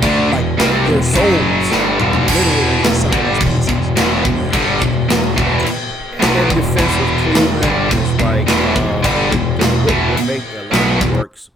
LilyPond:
<<
  \new Staff \with { instrumentName = "Distorted electric guitar" } { \clef bass \time 4/4 \key e \minor \tempo 4 = 107 <d a d'>8 <e, b,>8 <c g c'>8 <e, b,>8 <fis, cis fis>4 <g, d g>8 <e, b, e>8 | <e, b, e>4 <e, b,>8 <g, d g>8 <e, b,>8 <e, b,>8 <e, b, e>8 <e, b,>8 | <g, d g>8 <e, b,>8 <e, b,>8 <e, b, e>8 r4 <b, fis b>8 <e, b,>8 | <e, b, e>4 <e, b,>8 <g, d g>8 <e, b,>8 <e, b,>8 <e, b, e>8 <e, b,>8 |
<g, d g>8 <e, b,>8 <e, b,>8 <e, b, e>8 r4 <b, fis b>8 <e, b,>8 | }
  \new Staff \with { instrumentName = "Picked electric bass" } { \clef bass \time 4/4 \key e \minor d,8 e,,8 c,8 e,,8 fis,,4 g,,8 e,,8 | e,,4 e,,8 g,,8 e,,8 e,,8 e,,8 e,,8 | g,,8 e,,8 e,,8 e,,8 r4 b,,8 e,,8 | e,,4 e,,8 g,,8 e,,8 e,,8 e,,8 e,,8 |
g,,8 e,,8 e,,8 e,,8 r4 b,,8 e,,8 | }
  \new DrumStaff \with { instrumentName = "Drums" } \drummode { \time 4/4 <cymc bd>4 <cymc sn>4 <cymc bd>4 sn8 toml16 tomfh16 | <cymc bd>4 <cymc sn>8 bd8 <cymc bd>8 bd8 <cymc sn>8 bd8 | <cymc bd>8 bd8 <cymc sn>8 bd8 cymc4 <cymc sn>8 bd8 | <cymc bd>4 <cymc sn>8 bd8 <cymc bd>8 bd8 <cymc sn>8 bd8 |
<cymc bd>8 bd8 <cymc sn>8 bd8 cymc4 <cymc sn>8 bd8 | }
>>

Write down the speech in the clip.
like their souls literally in some of these pieces. Uh, so in, in defense of Cleveland is like um, the the what what make Atlanta works